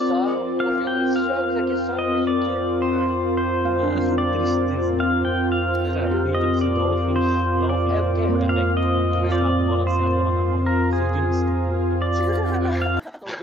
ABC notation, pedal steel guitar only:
X:1
M:4/4
L:1/16
Q:1/4=55
K:Bbmix
V:1 name="Pedal steel guitar"
d2 f g f3 e d2 c2 c3 d- | d2 f g f3 e d2 c2 d3 f | e2 d2 c3 B A4 d3 f |]